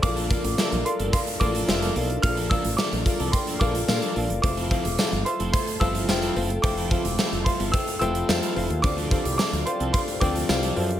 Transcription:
<<
  \new Staff \with { instrumentName = "Grand piano" } { \time 4/4 \key bes \lydian \tempo 4 = 109 d'''4. c'''8 c'''8 d'''4 r8 | f'''8 e'''8 d'''4 c'''8 d'''4 r8 | d'''4. c'''8 c'''8 e'''4 r8 | d'''4. c'''8 e'''8 e'''4 r8 |
d'''4 d'''8 c'''8 c'''8 d'''4 r8 | }
  \new Staff \with { instrumentName = "Grand piano" } { \time 4/4 \key bes \lydian <f' a' bes' d'' f''>8 <f' a' bes' d'' f''>8 <f' a' bes' d'' e''>8 <f' a' bes' d'' f''>8 <f' a' bes' d'' f''>8 <f' a' bes' d'' f''>8 <f' a' bes' d'' e''>8 <f' a' bes' d'' f''>8 | <f' a' bes' d'' f''>8 <f' a' bes' d'' f''>8 <f' a' bes' d'' e''>8 <f' a' bes' d'' f''>8 <f' a' bes' d'' g''>8 <f' a' bes' d'' f''>8 <f' a' bes' d'' f''>8 <f' a' bes' d'' f''>8 | <f' a' c'' e'' f''>8 <f' a' c'' e'' f''>8 <f' a' c'' e'' f''>8 <f' a' c'' e'' f''>8 <f' a' c'' e'' f''>8 <f' a' c'' e'' f''>8 <f' a' c'' e'' g''>8 <f' a' c'' e'' f''>8 | <f' a' c'' e'' g''>8 <f' a' c'' e'' f''>8 <f' a' c'' e'' f''>8 <f' a' c'' e'' f''>8 <f' a' c'' e'' g''>8 <f' a' c'' e'' g''>8 <f' a' c'' e'' f''>8 <f' a' c'' e'' f''>8 |
<f' a' c'' d'' f''>8 <f' a' c'' d'' f''>8 <f' a' c'' d'' e''>8 <f' a' c'' d'' f''>8 <f' a' c'' d'' f''>8 <f' a' c'' d'' g''>8 <f' a' c'' d'' f''>8 <f' a' c'' d'' f''>8 | }
  \new Staff \with { instrumentName = "Grand piano" } { \clef bass \time 4/4 \key bes \lydian bes,4. r2 r8 | bes,4. r2 r8 | r1 | r1 |
d4. r2 r8 | }
  \new Staff \with { instrumentName = "Analog polysynth" } { \time 4/4 \key bes \lydian <d' f' bes'>1~ | <d' f' bes'>1 | r2 <a f' a'>2~ | <a f' a'>1 |
<c' d' g'>1 | }
  \new Staff \with { instrumentName = "Clean electric guitar" } { \time 4/4 \key bes \lydian r16 <f bes d' a'>16 <f bes d' a'>16 r16 <f bes d' a'>16 r8 <f bes d' a'>16 r8 <f bes d' a'>16 <f bes d' a'>16 r16 <f bes d' a'>16 <f bes d' a'>16 r16 | r16 <f bes d' a'>16 <f bes d' a'>16 r16 <f bes d' a'>16 r8 <f bes d' a'>16 r16 <f bes d' a'>16 <f bes d' a'>16 r8 <f bes d' a'>16 <f bes d' a'>16 r16 | r16 <f c' e' a'>16 <f c' e' a'>16 r16 <f c' e' a'>16 r8 <f c' e' a'>16 r8 <f c' e' a'>16 <f c' e' a'>16 r16 <f c' e' a'>16 <f c' e' a'>16 r16 | r16 <f c' e' a'>16 <f c' e' a'>16 r16 <f c' e' a'>16 r8 <f c' e' a'>16 r8 <f c' e' a'>16 <f c' e' a'>16 r16 <f c' e' a'>16 <f c' e' a'>16 r16 |
r16 <f c' d' a'>16 <f c' d' a'>16 r16 <f c' d' a'>16 r8 <f c' d' a'>16 r8 <f c' d' a'>16 <f c' d' a'>16 r16 <f c' d' a'>16 <f c' d' a'>16 r16 | }
  \new Staff \with { instrumentName = "Fretless electric bass" } { \clef bass \time 4/4 \key bes \lydian bes,,8. a,,16 r16 bes,,16 r16 g,,16 r8 a,,8 f,,8 b,,8 | bes,,8. a,,16 r16 bes,,16 r16 c,16 r8 bes,,8 bes,16 r16 bes,,16 ges,,16 | f,,8. e,,16 r16 g,,16 r16 f,,16 r8 g,,8 f,,8 ges,,8 | f,,8. e,,16 r16 f,,16 r16 g,,16 r8 f,,8 f,16 r16 f,,16 ees,16 |
d,8. c,16 r16 d,16 r16 c,16 r8 d,8 c,8 ges,8 | }
  \new DrumStaff \with { instrumentName = "Drums" } \drummode { \time 4/4 <hh bd>16 hh16 <hh bd>16 hh16 <sn tamb>16 hh16 hh16 hh16 <hh bd>16 hh16 <hh bd>16 hh16 <sn tamb>16 hh16 hho16 hh16 | <hh bd>16 hh16 <hh bd>16 hh16 <sn tamb>16 hh16 <hh bd>16 hh16 <hh bd>16 hh16 <hh bd>16 hh16 <sn tamb>16 hh16 hho16 hh16 | <hh bd>16 hh16 <hh bd>16 hh16 <sn tamb>16 hh16 hh16 hh16 <hh bd>16 hh16 <hh bd>16 hh16 <sn tamb>16 hh16 hho16 hh16 | <hh bd>16 hh16 <hh bd>16 hh16 <sn tamb>16 hh16 <hh bd>16 hh16 <hh bd>16 hh16 hh16 hh16 <sn tamb>16 hh16 hho16 hh16 |
<hh bd>16 hh16 <hh bd>16 hh16 <sn tamb>16 hh16 hh16 hh16 <hh bd>16 hh16 <hh bd>16 hh16 <sn tamb>16 hh16 hho16 hh16 | }
>>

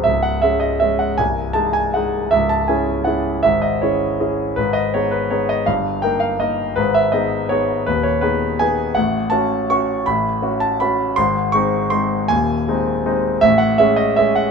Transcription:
\new Staff \with { instrumentName = "Grand piano" } { \time 3/4 \key cis \minor \tempo 4 = 161 << { e''8 fis''8 e''8 dis''8 e''8 fis''8 | gis''4 a''8 gis''8 fis''4 | e''8 a''8 gis''4 fis''4 | e''8 dis''8 cis''4. r8 |
b'8 dis''8 cis''8 b'8 cis''8 dis''8 | eis''4 g''8 eis''8 dis''4 | b'8 e''8 dis''4 cis''4 | b'8 cis''8 b'4 gis''4 |
fis''4 a''4 cis'''4 | b''4. a''8 b''4 | bis''4 cis'''4 bis''4 | gis''2 r4 |
e''8 fis''8 e''8 dis''8 e''8 fis''8 | } \\ { <cis,, cis,>4 <gis cis' gis'>4 <gis cis' gis'>4 | <bis,,, bis,,>4 <gis dis' gis'>4 <gis dis' gis'>4 | <cis,, cis,>4 <cis' e' gis'>4 <cis' e' gis'>4 | <gis,, gis,>4 <cis' e' gis'>4 <cis' e' gis'>4 |
<gis,, gis,>4 <b dis' gis'>4 <b dis' gis'>4 | <g,, g,>4 <ais dis' ais'>4 <ais dis' ais'>4 | <gis,, gis,>4 <b dis' gis'>4 <b dis' gis'>4 | <dis,, dis,>4 <b dis' gis'>4 <b dis' gis'>4 |
<a,, a,>4 <cis' fis'>4 <cis' fis'>4 | <a,, a,>4 <cis' fis'>4 <cis' fis'>4 | <gis,, gis,>4 <gis bis dis'>4 <gis bis dis'>4 | <dis,, dis,>4 <gis bis dis'>4 <gis bis dis'>4 |
<a,, a,>4 <gis cis' gis'>4 <gis cis' gis'>4 | } >> }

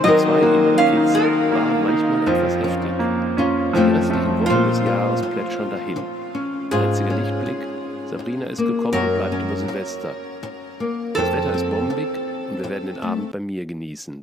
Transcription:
<<
  \new Staff \with { instrumentName = "Resonator guitar played with a steel bar" } { \time 3/4 \key bes \minor \tempo 4 = 81 ees''4 f''8 bes'4.~ | bes'2 r4 | f'2. | aes'2. |
bes'2. | a'2. | }
  \new Staff \with { instrumentName = "Nylon-string guitar" } { \time 3/4 \key bes \minor << { <ees' ges' bes'>8 ges'4 ges'4. | f'8 des'4 <des' f'>8 <a c' f' a'>8 c'8 | c''8 f'2 des'8 | f'8 des'2 bes8 |
ges'8 des'2 bes8 | a'8 c'2 a8 | } \\ { ees2. | f,2 f,4 | bes,4 r2 | aes,4 r2 |
ges,4 r2 | f,4 r2 | } >> }
  \new Staff \with { instrumentName = "Upright piano" } { \time 3/4 \key bes \minor ges8 bes8 des'16 ees'8. bes8 ees'8 | f8 f8 bes8 des'8 f8 a8 | r2. | r2. |
r2. | r2. | }
>>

